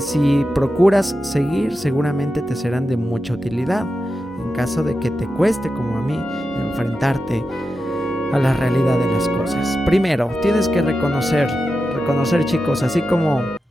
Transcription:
X:1
M:6/8
L:1/16
Q:3/8=71
K:F#
V:1 name="Trumpet"
d6 e6 | f8- f z3 | A4 B2 c4 A2 | B6 e6 |
A4 B2 c4 A2 | c6 f4 z2 | [K:Ebm] e4 f2 g4 e2 | d4 e2 f4 e2 |]
V:2 name="Flugelhorn"
B4 A2 G4 E2 | F8- F2 z2 | F4 G2 A4 F2 | G6 c6 |
F4 G2 A4 F2 | A6 c4 z2 | [K:Ebm] B4 d2 e4 c2 | B4 c2 d4 c2 |]
V:3 name="French horn"
B,2 B,2 B,2 B,2 B,2 B,2 | A,2 A,2 A,2 A,2 A,2 A,2 | A,6 A,6 | B,2 C2 B,2 C6 |
D6 C6 | C8- C2 z2 | [K:Ebm] B,6 B,6 | B,6 A,6 |]
V:4 name="Trombone" clef=bass
F,2 F,2 F,2 E,2 E,2 E,2 | F,2 F,2 F,2 F,2 F,2 F,2 | F,6 F,6 | G,12 |
F,6 E,6 | F,6 G,4 z2 | [K:Ebm] G,6 E,6 | E,6 E,6 |]
V:5 name="Tuba" clef=bass
D,,6 C,,6 | F,,6 F,,6 | F,,6 D,,6 | C,,6 E,,,6 |
F,,,6 G,,,6 | A,,,6 C,,4 z2 | [K:Ebm] E,,6 G,,,6 | =G,,,6 A,,,6 |]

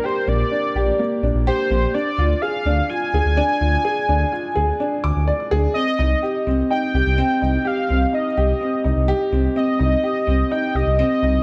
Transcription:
X:1
M:4/4
L:1/16
Q:1/4=126
K:Cm
V:1 name="Soft synth lead"
c2 d8 z2 c4 | d4 f4 a8- | a12 z4 | e6 z2 g8 |
f4 e8- e2 z2 | e8 g2 e6 |]
V:2 name="Grand piano"
G2 B,2 D2 G2 B,2 D2 G2 B,2 | D2 F2 A2 D2 F2 A2 D2 F2 | A2 D2 F2 A2 D2 d'2 d2 A2 | C2 E2 G2 C2 E2 G2 C2 E2 |
G2 C2 E2 G2 C2 E2 G2 C2 | C2 E2 G2 C2 E2 G2 C2 E2 |]
V:3 name="Detuned saw bass" clef=bass
z2 B,,, z3 B,,, z3 B,,, B,,, z2 B,,, z | z2 D,, z3 D,, z3 D,, D,, z2 D,, z | z2 D,, z3 D,, z3 D,, D,, z2 D,, z | z2 C,, z3 C,, z3 C,, C,, z2 C,, z |
z2 C,, z3 C,, z3 C,, C,, z2 C,, z | z2 C,, z3 C,, z3 C,, C,, z2 C,, z |]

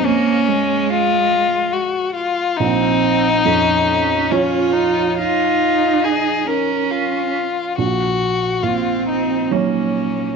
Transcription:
X:1
M:3/4
L:1/8
Q:1/4=70
K:Bbm
V:1 name="Violin"
D2 F2 G F | E4 D E | F2 A B F2 | G2 F E D2 |]
V:2 name="Cello"
B, A,3 z2 | C2 D2 F2 | E3 D2 z | z2 C2 B,2 |]
V:3 name="Felt piano" clef=bass
[A,cf]6 | B,,,2 F,,2 [F,Fd]2- | [F,Fd]6 | B,,,2 B,,2 [G,Ed]2 |]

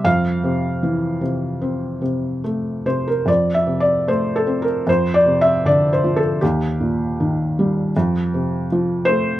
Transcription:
X:1
M:4/4
L:1/16
Q:1/4=77
K:F
V:1 name="Felt piano"
f12 z2 c B | (3d2 e2 d2 (3c2 A2 B2 (3c2 d2 e2 (3d2 c2 A2 | G12 z2 c2 |]
V:2 name="Felt piano" clef=bass
F,,2 C,2 E,2 C,2 C2 C,2 A,2 C,2 | F,,2 C,2 A,2 C2 F,,2 C,2 D,2 F,2 | _E,,2 B,,2 _E,2 G,2 F,,2 C,2 F,2 A,2 |]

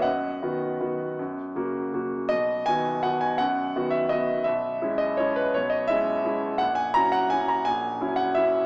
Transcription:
X:1
M:3/4
L:1/8
Q:1/4=166
K:B
V:1 name="Grand piano"
[df]6- | [df]4 z2 | d2 g2 f g | f3 e d2 |
e3 d c B | c d e4 | f g a f g a | g3 f e2 |]
V:2 name="Grand piano"
F,,2 [D,B,F]2 [D,B,F]2 | F,,2 [C,A,F]2 [C,A,F]2 | B,,,2 [D,B,F]2 [D,B,F]2 | F,,2 [D,B,F]2 [D,B,F]2 |
B,,,2 [G,CE]2 [G,CE]2 | B,,,2 [G,CE]2 [G,CE]2 | A,,,2 [F,CE]2 [F,CE]2 | A,,,2 [F,CE]2 [F,CE]2 |]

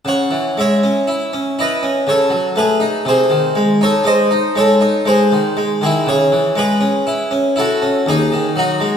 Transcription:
X:1
M:3/4
L:1/16
Q:1/4=60
K:C#m
V:1 name="Harpsichord"
[cf]2 [ce]4 [Bd]2 [Ac]2 [GB]2 | [G^B]3 [Ac] [Bd]2 [Ac]2 [GB]3 [EG] | [Gc]2 [GB]4 [FA]2 [DG]2 [DF]2 |]
V:2 name="Harpsichord" clef=bass
C, E, G, C E C E C C, F, A, D | ^B,, D, G, D G, D G, D G, D, G, D, | C, E, G, C E C E C D,, D, F, G, |]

